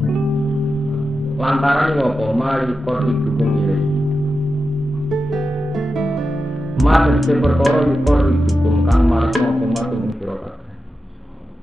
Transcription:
<<
  \new Staff \with { instrumentName = "Nylon-string guitar" } { \time 4/4 \key c \major \tempo 4 = 71 r1 | r2 a'16 <b g'>8 <a f'>16 <g e'>16 <f d'>8. | r1 | }
  \new Staff \with { instrumentName = "Soft synth lead" } { \time 4/4 \key c \major r1 | r1 | d'8 b8 c'8 d'8 d'8 e'8 c'8 b16 a16 | }
  \new Staff \with { instrumentName = "Tine electric piano" } { \time 4/4 \key c \major <d a c' fis' g'>2.~ <d a c' fis' g'>8 <d a c' g'>8 | <d b f' g'>1 | <c a d' ees' e'>1 | }
  \new Staff \with { instrumentName = "Fingered electric bass" } { \clef bass \time 4/4 \key c \major r1 | r1 | c,8 r16 e,16 r8 e,4 d,8 r4 | }
  \new DrumStaff \with { instrumentName = "Drums" } \drummode { \time 4/4 r4 r4 r4 r4 | r4 r4 r4 r4 | <hh bd>8 hh8 <hh ss>8 <hh bd>8 hh8 <hh bd>8 <hh ss>8 hh8 | }
>>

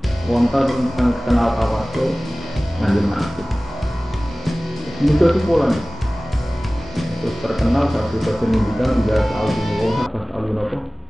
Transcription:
<<
  \new Staff \with { instrumentName = "Lead electric guitar" } { \time 4/4 \tempo 4 = 95 r1 | r1 | r1 | r2 r8 a'4 b'8 | }
  \new Staff \with { instrumentName = "Distorted electric guitar" } { \clef bass \time 4/4 <e, b, e>8 <e, b, e>16 <b, e>16 <e, b, e>8 <e, b, e>16 <b, e>16 <e, b, e>8 <e, b, e>16 <b, e>16 <e, b, e>8 <e, b, e>16 <b, e>16 | <e, b, e>8 <e, b, e>16 <b, e>16 <e, b, e>8 <e, b, e>16 <b, e>16 <e, b, e>8 <e, b, e>16 <b, e>16 <e, b, e>8 <e, b, e>16 <b, e>16 | <e, b, e>8 <e, b, e>16 <b, e>16 <e, b, e>8 <e, b, e>16 <b, e>16 <e, b, e>8 <e, b, e>16 <b, e>16 <e, b, e>8 <e, b, e>16 <b, e>16 | <e, b, e>8 <e, b, e>16 <b, e>16 <e, b, e>8 <e, b, e>16 <b, e>16 <e, b, e>8 <e, b, e>16 <b, e>16 <e, b, e>8 <e, b, e>16 <b, e>16 | }
  \new Staff \with { instrumentName = "Picked electric bass" } { \clef bass \time 4/4 e,2 b,,4 e4 | e,2 b,,4 e4 | e,2 b,,4 e4 | e,2 b,,4 e4 | }
  \new DrumStaff \with { instrumentName = "Drums" } \drummode { \time 4/4 <hho bd>8 hho8 <hho ss>8 <hho bd>8 <hho bd>8 <hho bd>8 <hho ss>8 hho8 | <hho bd>8 hho8 <hho sn>16 sn16 <hho bd>8 <hho bd>8 <hho bd>8 <hho sn>8 hho8 | <hho bd>8 hho8 <hho sn>8 <hho bd>8 <hho bd>8 <hho bd>8 <hho sn>8 hho8 | <hho bd>8 hho8 <hho sn>8 <hho bd>8 <hho bd>8 <hho bd>8 <hho sn>8 hho8 | }
>>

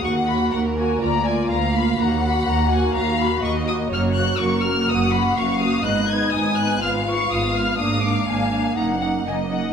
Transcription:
<<
  \new Staff \with { instrumentName = "Violin section" } { \time 4/4 \key ees \minor \tempo 4 = 124 des'''8 ces'''8 ges''8 aes''8 bes''8 aes''8 bes''8 ces'''8 | bes''8 ces'''8 bes''8 aes''8 bes''8 ces'''8 des'''8 ees'''8 | f'''8 ges'''8 des'''8 f'''8 ees'''8 ces'''8 des'''8 ees'''8 | ges'''8 aes'''8 ees'''8 ges'''8 f'''8 des'''8 ees'''8 f'''8 |
ees'''8 d'''8 aes''4 bes''8 ges''8 aes''8 ges''8 | }
  \new Staff \with { instrumentName = "Violin section" } { \time 4/4 \key ees \minor ges''4 bes'4 d''4 f''4 | ges''2 f''4 ees''4 | des''4 bes'4 ges''4 f''4 | ees''4 aes''4 f''2 |
f''2 ges''4 ees''4 | }
  \new Staff \with { instrumentName = "Viola section" } { \time 4/4 \key ees \minor <bes ges'>8 <bes ges'>4 <bes ges'>8 <bes f'>8 <bes f'>4 <bes f'>8 | <bes ges'>8 <bes ges'>4 <bes ges'>4 <bes ges'>4 <bes ges'>8 | <bes ges'>8 <bes ges'>8 <bes ges'>8 <bes ges'>8 <bes ges'>8 <bes ges'>8 <bes ges'>8 <bes ges'>8 | <ces' ees'>8 <ces' ees'>8 <ces' ees'>8 <ces' ees'>8 <ces' f'>8 <ces' f'>8 <ces' f'>8 <ces' f'>8 |
<bes d'>8 <bes d'>8 <bes d'>8 <bes d'>8 <bes ees'>8 <bes ees'>8 <bes ees'>8 <bes ees'>8 | }
  \new Staff \with { instrumentName = "Cello section" } { \clef bass \time 4/4 \key ees \minor ees,4 ees,4 d,4 d,4 | ees,4 ees,4 ees,4 ees,4 | ges,4 ges,4 ges,4 ges,4 | aes,4 aes,4 aes,4 aes,4 |
aes,4 aes,4 ges,4 ges,4 | }
  \new Staff \with { instrumentName = "Double bass section" } { \clef bass \time 4/4 \key ees \minor ees,4 ees,4 d,4 d,4 | ees,4 ees,4 ees,4 ees,4 | ges,,4 ges,,4 ges,,4 ges,,4 | aes,,4 aes,,4 aes,,4 aes,,4 |
aes,,4 aes,,4 ges,,4 ges,,4 | }
>>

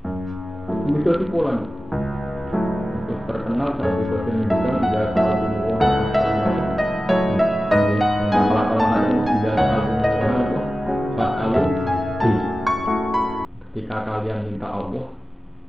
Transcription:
<<
  \new Staff \with { instrumentName = "Grand piano" } { \time 3/4 \key fis \dorian \tempo 4 = 94 << { r2. | r2. | cis''4 e''8 fis''8 e''4 | fis''8 e''4 dis''8 cis''8 e''8 |
dis''8 fis''8 gis''8. a''8. gis''8 | fis''8. dis''16 cis''4 r8 fis''8 | e''8 gis''8 a''8. cis'''8. b''8 | } \\ { r2. | r2. | a'4. r4. | a'4. r4. |
b'4. r4. | cis''4. r4. | a'4. r4. | } >> }
  \new Staff \with { instrumentName = "Grand piano" } { \time 3/4 \key fis \dorian fis,4 <fis a e'>2 | cis,4 <fis a e'>2 | fis,4 <fis a e'>4 <fis a e'>4 | cis,4 <fis a e'>4 <fis a e'>4 |
gis,4 <gis b dis'>4 <gis b dis'>4 | cis,4 <gis cis' fis'>4 <gis cis' fis'>4 | fis,4 <a e' fis'>4 <a e' fis'>4 | }
>>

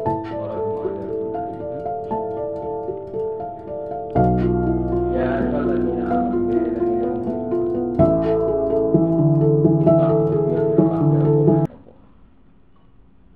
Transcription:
<<
  \new Staff \with { instrumentName = "Felt piano" } { \time 4/4 \key d \dorian \tempo 4 = 63 << { a''8 r2. r8 | \key f \lydian f''8 r2. r8 | e''8 r2. r8 | } \\ { r16 d''16 a'16 g'16 a'16 f''16 d''16 f''16 a''16 d''16 a'16 g'16 a'16 f''16 d''16 f''16 | r16 f'16 e'16 f'16 b16 a16 f'16 b16 f''16 f'16 e'16 f'16 b16 a16 f'16 b16 | r16 a'16 gis'16 a'16 e16 d16 a'16 e16 e''16 a'16 gis'16 a'16 e16 d16 a'16 e16 | } >> }
  \new Staff \with { instrumentName = "Felt piano" } { \clef bass \time 4/4 \key d \dorian a,2 a8 r4. | \key f \lydian <b,, b,>4~ <b,, b,>16 b8 r16 b8 r8. b8 r16 | <a,, a,>2 e8 r4. | }
>>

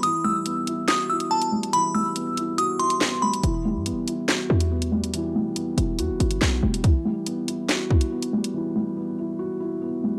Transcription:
<<
  \new Staff \with { instrumentName = "Synth bell" } { \time 4/4 \key e \minor \tempo 4 = 141 dis'''8 e'''4. dis'''8 e'''8 a''8 r8 | b''8 e'''4. dis'''8 c'''4 b''8 | r1 | r1 |
r1 | r1 | }
  \new Staff \with { instrumentName = "Felt piano" } { \time 4/4 \key e \minor e8 g8 b8 e'8 fis'8 e'8 b8 g8 | e8 g8 b8 e'8 fis'8 e'8 b8 g8 | e8 g8 b8 e'8 fis'8 e'8 b8 g8 | e8 g8 b8 e'8 fis'8 e'8 b8 g8 |
e8 g8 b8 e'8 fis'8 e'8 b8 g8 | e8 g8 b8 e'8 fis'8 e'8 b8 g8 | }
  \new Staff \with { instrumentName = "808-style bass" } { \clef bass \time 4/4 \key e \minor r1 | r1 | e,,8. g,16. e,,16. r4 e,4.~ | e,8 b,8 e,8 e,,8 e,16 e,,16 g,,8 b,,8 e,,8 |
r1 | r1 | }
  \new DrumStaff \with { instrumentName = "Drums" } \drummode { \time 4/4 hh4 hh8 hh8 <hc hh sn>8. hh16 r16 hh8 hh16 | hh4 hh8 hh8 hh8 hh16 hh16 <hc sn>8. hh16 | hh4 hh8 hh8 <hc hh sn>8. hh16 r16 hh8 hh16 | hh4 hh8 hh8 hh8 hh16 hh16 <hc sn>8. hh16 |
<hh bd>4 hh8 hh8 <hc hh sn>8 bd16 hh16 r16 hh8 hh16 | r4 r4 r4 r4 | }
>>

